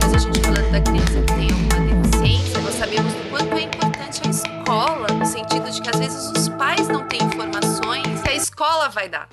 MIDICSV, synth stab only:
0, 0, Header, 1, 2, 480
1, 0, Start_track
1, 0, Tempo, 422535
1, 737, Time_signature, 4, 2, 24, 8
1, 9589, End_track
2, 0, Start_track
2, 0, Title_t, "Synth stab"
2, 0, Program_c, 0, 62
2, 19, Note_on_c, 0, 69, 93
2, 20, Note_on_c, 0, 52, 87
2, 20, Note_on_c, 0, 57, 78
2, 137, Note_off_c, 0, 52, 0
2, 137, Note_off_c, 0, 57, 0
2, 137, Note_off_c, 0, 69, 0
2, 157, Note_on_c, 0, 52, 99
2, 158, Note_on_c, 0, 57, 88
2, 159, Note_on_c, 0, 69, 110
2, 214, Note_off_c, 0, 52, 0
2, 214, Note_off_c, 0, 57, 0
2, 215, Note_off_c, 0, 69, 0
2, 497, Note_on_c, 0, 57, 84
2, 497, Note_on_c, 0, 69, 100
2, 498, Note_on_c, 0, 52, 89
2, 576, Note_off_c, 0, 57, 0
2, 576, Note_off_c, 0, 69, 0
2, 577, Note_off_c, 0, 52, 0
2, 977, Note_on_c, 0, 52, 80
2, 977, Note_on_c, 0, 57, 74
2, 977, Note_on_c, 0, 69, 86
2, 1104, Note_off_c, 0, 52, 0
2, 1104, Note_off_c, 0, 57, 0
2, 1104, Note_off_c, 0, 69, 0
2, 1454, Note_on_c, 0, 69, 87
2, 1455, Note_on_c, 0, 52, 79
2, 1455, Note_on_c, 0, 57, 74
2, 1583, Note_off_c, 0, 52, 0
2, 1583, Note_off_c, 0, 57, 0
2, 1583, Note_off_c, 0, 69, 0
2, 1936, Note_on_c, 0, 57, 78
2, 1936, Note_on_c, 0, 69, 93
2, 1937, Note_on_c, 0, 52, 84
2, 2064, Note_off_c, 0, 52, 0
2, 2064, Note_off_c, 0, 57, 0
2, 2064, Note_off_c, 0, 69, 0
2, 2415, Note_on_c, 0, 57, 79
2, 2416, Note_on_c, 0, 52, 87
2, 2416, Note_on_c, 0, 69, 92
2, 2543, Note_off_c, 0, 57, 0
2, 2543, Note_off_c, 0, 69, 0
2, 2544, Note_off_c, 0, 52, 0
2, 2896, Note_on_c, 0, 57, 70
2, 2897, Note_on_c, 0, 52, 74
2, 2897, Note_on_c, 0, 69, 84
2, 3024, Note_off_c, 0, 52, 0
2, 3024, Note_off_c, 0, 57, 0
2, 3024, Note_off_c, 0, 69, 0
2, 3375, Note_on_c, 0, 57, 67
2, 3375, Note_on_c, 0, 69, 83
2, 3376, Note_on_c, 0, 52, 74
2, 3503, Note_off_c, 0, 57, 0
2, 3503, Note_off_c, 0, 69, 0
2, 3504, Note_off_c, 0, 52, 0
2, 3856, Note_on_c, 0, 52, 78
2, 3856, Note_on_c, 0, 69, 89
2, 3857, Note_on_c, 0, 57, 76
2, 3975, Note_off_c, 0, 52, 0
2, 3975, Note_off_c, 0, 57, 0
2, 3975, Note_off_c, 0, 69, 0
2, 3996, Note_on_c, 0, 57, 87
2, 3996, Note_on_c, 0, 69, 99
2, 3997, Note_on_c, 0, 52, 92
2, 4053, Note_off_c, 0, 57, 0
2, 4053, Note_off_c, 0, 69, 0
2, 4054, Note_off_c, 0, 52, 0
2, 4338, Note_on_c, 0, 57, 79
2, 4338, Note_on_c, 0, 69, 95
2, 4339, Note_on_c, 0, 52, 85
2, 4417, Note_off_c, 0, 52, 0
2, 4417, Note_off_c, 0, 57, 0
2, 4417, Note_off_c, 0, 69, 0
2, 4818, Note_on_c, 0, 52, 74
2, 4819, Note_on_c, 0, 57, 68
2, 4819, Note_on_c, 0, 69, 84
2, 4945, Note_off_c, 0, 52, 0
2, 4945, Note_off_c, 0, 57, 0
2, 4945, Note_off_c, 0, 69, 0
2, 5299, Note_on_c, 0, 52, 75
2, 5299, Note_on_c, 0, 57, 71
2, 5300, Note_on_c, 0, 69, 83
2, 5425, Note_off_c, 0, 52, 0
2, 5425, Note_off_c, 0, 57, 0
2, 5425, Note_off_c, 0, 69, 0
2, 5777, Note_on_c, 0, 69, 89
2, 5778, Note_on_c, 0, 57, 72
2, 5779, Note_on_c, 0, 52, 81
2, 5896, Note_off_c, 0, 57, 0
2, 5896, Note_off_c, 0, 69, 0
2, 5897, Note_off_c, 0, 52, 0
2, 5918, Note_on_c, 0, 52, 92
2, 5919, Note_on_c, 0, 57, 89
2, 5919, Note_on_c, 0, 69, 101
2, 5974, Note_off_c, 0, 52, 0
2, 5975, Note_off_c, 0, 57, 0
2, 5975, Note_off_c, 0, 69, 0
2, 6257, Note_on_c, 0, 52, 84
2, 6257, Note_on_c, 0, 57, 79
2, 6257, Note_on_c, 0, 69, 95
2, 6336, Note_off_c, 0, 52, 0
2, 6336, Note_off_c, 0, 57, 0
2, 6336, Note_off_c, 0, 69, 0
2, 6736, Note_on_c, 0, 57, 67
2, 6736, Note_on_c, 0, 69, 80
2, 6737, Note_on_c, 0, 52, 76
2, 6863, Note_off_c, 0, 69, 0
2, 6864, Note_off_c, 0, 52, 0
2, 6864, Note_off_c, 0, 57, 0
2, 7218, Note_on_c, 0, 52, 77
2, 7218, Note_on_c, 0, 57, 71
2, 7219, Note_on_c, 0, 69, 88
2, 7344, Note_off_c, 0, 57, 0
2, 7345, Note_off_c, 0, 52, 0
2, 7345, Note_off_c, 0, 69, 0
2, 7697, Note_on_c, 0, 57, 76
2, 7697, Note_on_c, 0, 69, 88
2, 7698, Note_on_c, 0, 52, 78
2, 7815, Note_off_c, 0, 69, 0
2, 7816, Note_off_c, 0, 52, 0
2, 7816, Note_off_c, 0, 57, 0
2, 7835, Note_on_c, 0, 52, 95
2, 7835, Note_on_c, 0, 57, 86
2, 7835, Note_on_c, 0, 69, 105
2, 7893, Note_off_c, 0, 52, 0
2, 7893, Note_off_c, 0, 57, 0
2, 7893, Note_off_c, 0, 69, 0
2, 8176, Note_on_c, 0, 52, 87
2, 8176, Note_on_c, 0, 57, 78
2, 8176, Note_on_c, 0, 69, 96
2, 8256, Note_off_c, 0, 52, 0
2, 8256, Note_off_c, 0, 57, 0
2, 8256, Note_off_c, 0, 69, 0
2, 8659, Note_on_c, 0, 52, 75
2, 8659, Note_on_c, 0, 57, 69
2, 8660, Note_on_c, 0, 69, 82
2, 8785, Note_off_c, 0, 52, 0
2, 8785, Note_off_c, 0, 57, 0
2, 8785, Note_off_c, 0, 69, 0
2, 9137, Note_on_c, 0, 52, 76
2, 9137, Note_on_c, 0, 57, 67
2, 9137, Note_on_c, 0, 69, 84
2, 9264, Note_off_c, 0, 52, 0
2, 9264, Note_off_c, 0, 57, 0
2, 9264, Note_off_c, 0, 69, 0
2, 9589, End_track
0, 0, End_of_file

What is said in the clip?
Mas a gente falando da criança que tem alguma deficiência, nós sabemos do quanto é importante a escola, no sentido de que às vezes os pais não têm informações que a escola vai dar.